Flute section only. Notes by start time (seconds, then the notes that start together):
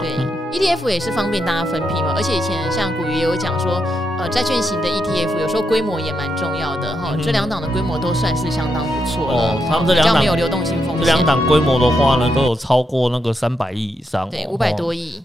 Already playing: G#5
0.99 G#5
1.40 G#5
1.80 A#5
2.21 A#5
2.61 B5
3.02 B5
3.44 A#5
3.84 A#5
4.25 B5
4.65 B5
5.92 C#6
7.60 B5
8.44 A#5
9.27 G#5
10.11 E5
10.93 C#6
11.77 B5
12.19 G#5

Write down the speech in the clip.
对、嗯、，ETF 也是方便大家分批嘛。而且以前像古鱼也有讲说，呃，债券型的 ETF 有时候规模也蛮重要的哈。这两档的规模都算是相当不错了。哦，他们这两档。有流动性风险，这两档规模的话呢，都有超过那个三百亿以上，对，五百多亿。